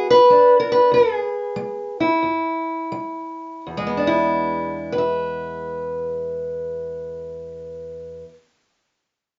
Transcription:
0.00 0.26 E2 medium
0.00 2.04 B3 medium
0.10 0.59 B4 loud
0.30 0.87 G#3 medium
0.30 0.95 D4 soft
0.60 0.69 A#4 medium
0.72 0.93 B4 medium
0.92 1.51 E2 medium
0.92 1.99 G#4 medium
1.56 2.18 G#3 medium
2.00 3.68 E4 medium
2.23 2.87 E2 medium
2.92 3.61 G#3 medium
3.66 8.23 E2 medium
3.77 8.28 G#3 medium
3.87 8.33 B3 medium
3.97 4.92 D4 medium
4.07 4.98 E4 medium
4.92 8.23 B4 medium
4.98 8.26 E5 medium

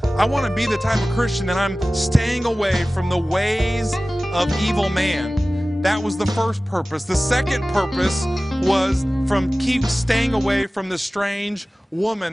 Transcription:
0.00 0.90 G1 medium
0.00 1.78 F4 medium
0.00 1.78 A4 medium
0.00 1.78 A#4 medium
0.00 0.31 D5 medium
0.00 1.78 D5 medium
0.00 kick medium
0.00 closed hi-hat medium
0.37 0.64 D5 medium
0.63 closed hi-hat medium
0.67 0.94 C5 medium
0.92 1.79 A#1 medium
0.92 snare loud
0.92 closed hi-hat medium
0.97 1.82 G4 medium
1.52 closed hi-hat medium
1.81 2.68 D2 medium
1.81 3.56 F4 medium
1.81 3.56 F#4 medium
1.81 3.56 A4 medium
1.81 3.56 C5 medium
1.81 kick medium
1.81 closed hi-hat medium
2.41 closed hi-hat medium
2.70 3.56 F1 medium
2.70 snare loud
2.70 closed hi-hat medium
3.00 3.28 A5 soft
3.30 3.58 F#5 soft
3.30 closed hi-hat medium
3.59 4.46 G1 medium
3.59 7.10 F4 medium
3.59 7.10 A4 soft
3.59 7.11 A#4 medium
3.59 7.11 D5 medium
3.59 kick medium
3.59 closed hi-hat medium
3.93 4.05 G4 medium
4.09 4.21 F4 medium
4.19 closed hi-hat medium
4.23 4.36 G4 medium
4.39 4.51 D4 medium
4.47 5.34 D2 medium
4.47 snare loud
4.47 closed hi-hat medium
4.53 4.65 G4 medium
4.68 4.80 F4 medium
4.83 4.95 G4 medium
4.98 5.10 D4 medium
5.08 closed hi-hat medium
5.13 6.25 D4 medium
5.37 6.23 F2 medium
5.37 kick loud
5.37 closed hi-hat medium
5.97 closed hi-hat soft
6.25 7.11 G2 medium
6.25 snare loud
6.25 closed hi-hat medium
6.85 closed hi-hat medium
7.13 8.01 C2 medium
7.13 10.63 D#4 medium
7.13 10.63 G4 medium
7.13 10.63 A#4 medium
7.13 10.63 D5 medium
7.13 kick loud
7.13 closed hi-hat medium
7.47 7.60 G4 medium
7.62 7.75 F4 medium
7.74 7.90 G4 medium
7.74 closed hi-hat medium
7.92 8.05 C4 medium
8.03 8.89 D2 medium
8.03 snare medium
8.03 closed hi-hat medium
8.07 8.22 G4 medium
8.22 8.37 F4 medium
8.37 8.49 G4 medium
8.51 8.64 C4 medium
8.62 9.79 C4 medium
8.62 snare soft
8.62 closed hi-hat medium
8.92 9.78 C2 medium
8.92 kick medium
8.92 closed hi-hat medium
9.52 closed hi-hat medium
9.81 10.63 A#1 medium
9.81 snare medium
9.81 closed hi-hat medium
10.14 10.63 C4 medium
10.40 closed hi-hat medium

